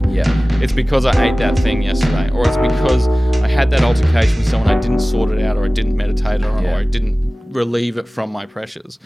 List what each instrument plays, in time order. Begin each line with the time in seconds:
Already playing: sub bass A1, reed electric piano G3 B3 D4 G4
0.04 kick
0.24 snare, closed hi-hat
0.50 snare
0.68 sub bass E1, closed hi-hat
1.13 reed electric piano B3 C4 E4 G4, kick, closed hi-hat
1.38 snare
1.57 kick, closed hi-hat
2.01 snare, closed hi-hat
2.44 sub bass F#1, reed electric piano D#4 F#4 A4, kick, closed hi-hat
2.49 reed electric piano D#5
2.70 snare
2.89 sub bass B1, closed hi-hat
3.33 closed hi-hat
3.77 snare, closed hi-hat
4.02 sub bass D#2, snare
4.22 sub bass A1, kick, open hi-hat
4.47 snare
4.64 sub bass E1, reed electric piano G3 B3 D4, kick
4.70 reed electric piano F#4
6.43 cross-stick